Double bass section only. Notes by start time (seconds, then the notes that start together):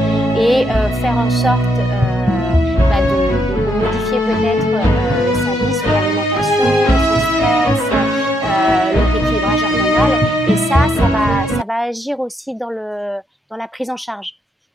Already playing: A1
0.74 B1
2.79 F#1
3.04 F#1
3.30 F#1
3.57 F#1
3.82 F#1
4.33 F#1
4.59 F#1
4.84 G#1
5.10 G#1
5.35 G#1
5.61 G#1
5.86 G#1
6.39 G#1
6.65 G#1
6.89 A1
7.15 A1
7.40 A1
7.67 A1
7.93 A1
8.43 A1
8.69 A1
8.94 B1
9.20 B1
9.46 B1
9.72 B1
9.97 B1
10.49 B1
10.74 B1
11.00 F#1
11.25 F#1
11.51 F#1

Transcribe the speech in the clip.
et euh, faire en sorte bah de, de, de, modifier peut-être sa vie, son alimentation, son stress, le rééquilibrage hormonal. Et ça, ça va, ça va agir aussi dans, le, dans la prise en charge.